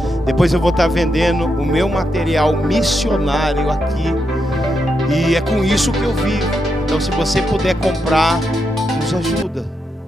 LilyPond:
<<
  \new Staff \with { instrumentName = "Marimba" } { \time 4/4 \key g \major \tempo 4 = 127 r8 e''16 r8 a''16 a''16 r8. a''16 g''4~ g''16 | r4. r16 d''16 r4 g''8 g''16 g''16 | e''16 r4. d''16 r16 g''16 r16 d''4~ d''16 | r4. r16 d''16 r4 g''8 g''16 g''16 |
r8 e''16 r8 a''16 a''16 r8. a''16 g''4~ g''16 | }
  \new Staff \with { instrumentName = "Supersaw synth" } { \time 4/4 \key g \major <c' e' a'>16 r16 <c' e' g'>8 <c' e' a'>8 <c' e' a'>16 <c' e' a'>16 <c' e' a'>16 r16 <c' e' a'>16 r16 <c' e' a'>8 <c' e' a'>16 r16 | <b d' g' a' d''>16 r16 <b d' g' a' b'>8 <b d' g' a' d''>8 <b d' g' a' d''>16 <b d' g' a' d''>16 <b d' g' a' d''>16 r16 <b d' g' a' d''>16 r16 <b d' g' a' d''>8 <b d' g' a' d''>16 r16 | <e' g' c''>16 r16 <e' g' a'>8 <e' g' c''>8 <e' g' c''>16 <e' g' c''>16 <e' g' c''>16 r16 <e' g' c''>16 r16 <e' g' c''>8 <e' g' c''>16 r16 | <b d' g' a' d''>16 r16 <b d' g' a' b'>8 <b d' g' a' d''>8 <b d' g' a' d''>16 <b d' g' a' d''>16 <b d' g' a' d''>16 r16 <b d' g' a' d''>16 r16 <b d' g' a' d''>8 <b d' g' a' d''>16 r16 |
<c' e' a'>16 r16 <c' e' g'>8 <c' e' a'>8 <c' e' a'>16 <c' e' a'>16 <c' e' a'>16 r8 <c' e' b'>16 <c' e' a'>16 r16 <c' e' c''>16 <c' e' c''>16 | }
  \new Staff \with { instrumentName = "Analog synth pad" } { \time 4/4 \key g \major <a c' e'>1 | <g d' a' b'>1 | <c c' e' g'>1 | <g d' a' b'>1 |
<a c' e'>1 | }
  \new Staff \with { instrumentName = "Analog synth bass" } { \clef bass \time 4/4 \key g \major a,,1 | g,,1 | c,1 | g,,1 |
a,,1 | }
  \new DrumStaff \with { instrumentName = "Drums" } \drummode { \time 4/4 tamb8 tamb16 tamb16 tamb8 tamb16 tamb16 tamb8 tamb16 tamb16 tamb8 tamb16 tamb16 | tamb8 tamb16 tamb16 tamb8 tamb16 tamb16 tamb8 tamb16 tamb16 tamb8 tamb16 tamb16 | tamb8 tamb16 tamb16 tamb8 tamb16 tamb16 tamb8 tamb16 tamb16 tamb8 tamb16 tamb16 | tamb8 tamb16 tamb16 tamb8 tamb16 tamb16 tamb8 tamb16 tamb16 tamb8 tamb16 tamb16 |
tamb8 tamb16 tamb16 tamb8 tamb16 tamb16 tamb8 tamb16 tamb16 tamb8 tamb16 tamb16 | }
>>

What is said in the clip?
Depois eu vou estar vendendo o meu material missionário aqui. E é com isso que eu vivo. Então, se você puder comprar, nos ajuda.